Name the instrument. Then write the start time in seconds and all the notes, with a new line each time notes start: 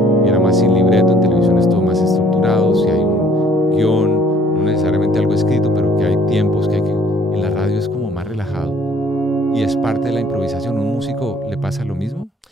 french horn
Already playing: A#2 G#3 C#4 A#4
0.36 F#3
1.29 F3
1.76 D#3 F#3 F#4 A#4
2.70 G#3
3.19 D#3 F#4 A#4
4.75 G#2 F#4 C5
8.45 C#3 F4 C#5